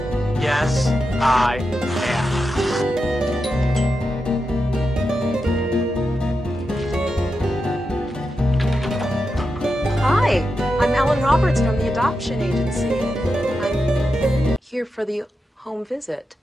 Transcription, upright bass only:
0.12 0.33 G#1 medium
0.36 0.57 B1 medium
0.60 0.99 C2 medium
1.09 1.48 G1 medium
1.58 1.97 F2 medium
2.06 2.45 C2 medium
2.56 2.94 G2 medium
3.03 3.42 D2 medium
3.52 3.91 C2 medium
4.00 4.39 G1 medium
4.50 4.88 C2 medium
4.97 5.36 G2 medium
5.46 5.85 F2 medium
5.95 6.34 C2 medium
6.44 6.63 F2 medium
6.68 6.89 C#2 medium
6.92 7.13 D#2 medium
7.16 7.37 F2 medium
7.40 7.79 G2 medium
7.89 8.28 D2 medium
8.37 8.77 C2 medium
8.86 9.25 G2 medium
9.34 9.73 D2 medium
9.82 10.22 G#1 medium
10.31 10.70 G1 medium
10.79 11.01 G#1 medium
11.05 11.25 B1 medium
11.29 11.68 C2 medium
11.77 12.16 G2 medium
12.26 12.65 C2 medium
12.75 13.14 G1 medium
13.23 13.62 F2 medium
13.71 14.10 C2 medium
14.20 14.56 C2 medium

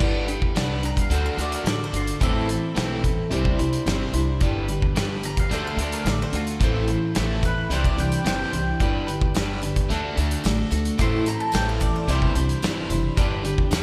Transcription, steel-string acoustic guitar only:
0.00 0.27 G3 medium
0.00 0.28 D4 medium
0.00 0.27 G4 medium
0.00 0.25 B4 medium
0.26 0.55 D4 soft
0.26 0.56 G4 medium
0.26 0.55 B4 medium
0.55 1.09 G3 medium
0.55 1.09 D4 medium
0.55 1.11 G4 medium
0.55 1.11 B4 medium
1.10 1.38 D3 medium
1.10 1.38 A3 medium
1.10 1.38 D4 medium
1.10 1.38 F#4 medium
1.10 1.35 A4 medium
1.37 1.64 D4 soft
1.37 1.65 F#4 soft
1.37 1.65 A4 medium
1.65 1.93 A3 medium
1.65 1.93 D4 medium
1.65 1.93 F#4 medium
1.65 1.91 A4 medium
1.92 2.21 D4 soft
1.92 2.21 F#4 soft
1.92 2.20 A4 soft
2.20 2.48 A2 medium
2.20 2.48 E3 medium
2.20 2.49 A3 medium
2.20 2.48 C4 medium
2.20 2.48 E4 medium
2.20 2.46 A4 medium
2.47 2.73 A3 soft
2.47 2.74 C4 soft
2.47 2.75 E4 soft
2.47 2.75 A4 medium
2.75 3.31 A3 medium
2.75 3.31 C4 medium
2.75 3.31 E4 medium
2.75 3.32 A4 medium
3.31 3.58 C3 medium
3.31 3.59 E3 medium
3.31 3.59 G3 loud
3.31 3.58 D4 loud
3.31 3.57 E4 medium
3.31 3.56 C5 medium
3.57 3.85 G3 soft
3.57 3.86 D4 medium
3.57 3.86 E4 medium
3.57 3.86 C5 medium
3.86 4.14 G3 medium
3.86 4.14 D4 medium
3.86 4.13 E4 medium
3.86 4.12 C5 medium
4.13 4.40 G3 medium
4.13 4.41 D4 medium
4.13 4.42 E4 medium
4.13 4.41 C5 medium
4.41 4.69 G3 medium
4.41 4.69 D4 medium
4.41 4.70 G4 medium
4.41 4.68 B4 medium
4.69 4.96 D4 soft
4.69 4.98 G4 soft
4.69 4.97 B4 medium
4.97 5.51 G3 medium
4.97 5.51 D4 medium
4.97 5.53 G4 medium
4.97 5.53 B4 medium
5.51 5.79 D3 medium
5.51 5.79 A3 medium
5.51 5.79 D4 medium
5.51 5.80 F#4 medium
5.51 5.77 A4 medium
5.79 6.07 F#4 soft
5.79 6.06 A4 medium
5.83 6.07 D4 soft
6.07 6.34 A3 medium
6.07 6.35 D4 medium
6.07 6.35 F#4 medium
6.07 6.33 A4 medium
6.34 6.62 D4 soft
6.34 6.62 F#4 soft
6.34 6.61 A4 medium
6.61 6.89 A2 medium
6.61 6.89 E3 medium
6.61 6.89 A3 medium
6.61 6.89 C4 medium
6.61 6.88 E4 medium
6.61 6.87 A4 medium
6.88 7.14 A3 soft
6.88 7.15 C4 soft
6.88 7.16 E4 soft
6.88 7.16 A4 medium
7.15 7.70 A3 medium
7.15 7.71 C4 medium
7.15 7.71 E4 medium
7.15 7.72 A4 medium
7.70 7.98 C3 medium
7.70 7.98 E3 medium
7.70 7.98 G3 medium
7.70 7.99 D4 medium
7.70 7.97 E4 medium
7.70 7.96 C5 medium
7.97 8.23 G3 soft
7.97 8.25 D4 soft
7.97 8.25 E4 medium
7.97 8.25 C5 soft
8.24 8.52 G3 medium
8.24 8.53 D4 medium
8.24 8.52 E4 medium
8.24 8.51 C5 medium
8.52 8.78 G3 soft
8.52 8.79 D4 soft
8.52 8.81 E4 soft
8.52 8.80 C5 medium
8.80 9.07 G3 medium
8.80 9.08 D4 medium
8.80 9.08 G4 medium
8.80 9.06 B4 medium
9.07 9.35 D4 soft
9.07 9.36 G4 medium
9.07 9.35 B4 medium
9.35 9.90 G3 medium
9.35 9.90 D4 medium
9.35 9.91 G4 medium
9.35 9.91 B4 medium
9.90 10.17 D3 medium
9.90 10.18 A3 medium
9.90 10.18 D4 medium
9.90 10.17 F#4 medium
9.90 10.16 A4 loud
10.17 10.45 D4 soft
10.17 10.45 F#4 soft
10.17 10.44 A4 medium
10.45 10.72 A3 medium
10.45 10.73 D4 medium
10.45 10.73 F#4 medium
10.45 10.71 A4 medium
10.72 11.01 D4 soft
10.72 11.00 F#4 medium
10.72 10.99 A4 medium
11.00 11.27 A2 medium
11.00 11.27 E3 medium
11.00 11.27 A3 medium
11.00 11.28 C4 medium
11.00 11.28 E4 medium
11.00 11.26 A4 medium
11.27 11.54 A3 soft
11.27 11.55 C4 soft
11.27 11.55 E4 soft
11.27 11.54 A4 medium
11.55 12.09 A3 medium
11.55 12.09 C4 medium
11.55 12.09 E4 medium
11.55 12.10 A4 medium
12.09 12.36 C3 medium
12.09 12.36 E3 medium
12.09 12.36 G3 medium
12.09 12.36 D4 medium
12.09 12.36 E4 medium
12.09 12.35 C5 medium
12.36 12.61 G3 soft
12.36 12.62 D4 soft
12.36 12.64 E4 medium
12.36 12.63 C5 medium
12.62 12.90 G3 medium
12.62 12.90 D4 medium
12.62 12.90 E4 medium
12.62 12.89 C5 medium
12.90 13.16 G3 medium
12.90 13.17 D4 medium
12.90 13.18 E4 medium
12.90 13.17 C5 medium
13.17 13.44 G3 medium
13.17 13.45 D4 loud
13.17 13.43 G4 loud
13.17 13.42 B4 loud
13.43 13.71 D4 soft
13.43 13.72 G4 medium
13.43 13.71 B4 medium
13.71 13.82 G3 medium
13.71 13.82 D4 medium
13.71 13.82 G4 medium
13.71 13.82 B4 medium

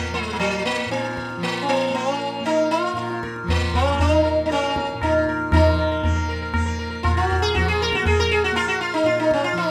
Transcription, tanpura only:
0.00 0.85 A#2 medium
0.00 1.36 F3 medium
0.00 0.34 A#3 medium
0.34 1.90 A#3 medium
0.86 2.93 A#2 medium
1.37 3.43 F3 medium
1.90 2.40 A#3 medium
2.40 3.93 A#3 medium
2.93 4.94 A#2 medium
3.43 5.50 F3 medium
3.93 4.45 A#3 medium
4.45 6.02 A#3 medium
4.94 7.03 A#2 medium
5.51 7.54 F3 medium
6.02 6.53 A#3 medium
6.53 8.03 A#3 medium
7.03 9.03 A#2 medium
7.54 9.52 F3 medium
8.03 8.52 A#3 medium
8.52 9.70 A#3 medium
9.03 9.70 A#2 medium
9.53 9.70 F3 medium

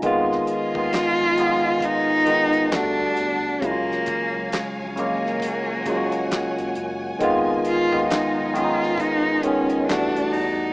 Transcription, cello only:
0.50 1.87 F4 loud
1.85 2.76 D#4 loud
2.74 3.66 D4 loud
3.64 4.55 A#3 loud
4.53 4.97 G#3 medium
4.98 6.72 A#3 medium
7.68 8.08 F4 loud
8.10 8.57 D#4 medium
8.56 9.02 F4 medium
9.00 9.46 D#4 loud
9.44 9.88 C#4 loud
9.88 10.34 D4 medium
10.32 10.73 D#4 loud

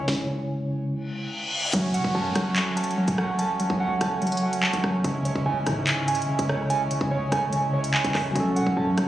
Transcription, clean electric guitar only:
0.00 0.91 C#3 medium
0.00 1.11 C#5 medium
0.00 0.70 G#5 medium
1.73 2.34 F#3 medium
1.94 3.17 F#5 medium
2.15 2.76 A5 medium
2.35 2.96 F#3 medium
2.77 3.38 A5 loud
2.98 3.59 F#3 medium
3.18 3.79 F#5 medium
3.39 4.00 A5 loud
3.60 4.21 F#3 medium
3.80 4.41 F#5 loud
4.01 4.62 A5 loud
4.22 4.83 F#3 medium
4.43 5.05 F#5 medium
4.63 5.05 A5 loud
4.84 5.04 F#3 medium
5.04 5.65 C#3 loud
5.25 6.48 C#5 medium
5.46 6.07 G#5 loud
5.66 6.28 C#3 medium
6.08 6.69 G#5 medium
6.29 6.89 C#3 medium
6.49 7.10 C#5 medium
6.70 7.31 G#5 loud
6.91 7.51 C#3 medium
7.11 7.72 C#5 loud
7.32 7.93 G#5 medium
7.52 8.14 C#3 medium
7.73 8.36 C#5 medium
7.94 8.35 G#5 medium
8.15 8.35 C#3 medium
8.35 8.96 F#3 medium
8.56 9.08 F#5 medium
8.77 9.08 A5 loud
8.98 9.08 F#3 medium

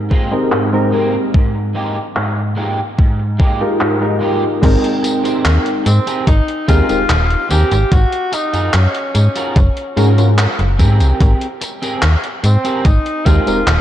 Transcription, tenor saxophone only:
5.86 6.25 C4 medium
6.27 6.66 D#4 loud
6.68 7.47 F4 loud
7.50 7.93 G4 loud
7.92 8.35 F#4 loud
8.34 8.76 D#4 loud
8.74 10.39 C#4 medium
12.45 12.86 C4 medium
12.85 13.27 D#4 loud
13.26 13.80 F4 loud

